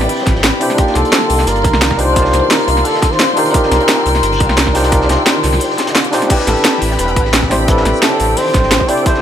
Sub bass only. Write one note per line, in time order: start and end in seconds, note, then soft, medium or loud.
0.27 0.35 A1 medium
0.36 0.45 G1 medium
0.44 0.52 A1 medium
0.96 1.04 C2 loud
1.30 1.46 C2 medium
1.47 1.66 G1 medium
1.64 2.32 C2 medium
2.33 2.41 C2 loud
2.68 2.84 C2 medium
3.71 3.79 C2 loud
4.06 4.21 C2 medium
4.23 4.42 G1 medium
4.40 5.08 C2 medium
5.09 5.17 C2 loud
5.44 5.59 C2 medium
6.47 6.55 A1 loud
6.82 6.97 A1 medium
6.99 7.18 E1 medium
7.16 7.84 A1 medium
7.85 7.93 A1 loud
8.20 8.36 A1 medium
8.54 8.62 A1 medium
8.63 8.73 G1 medium
8.72 8.80 A1 medium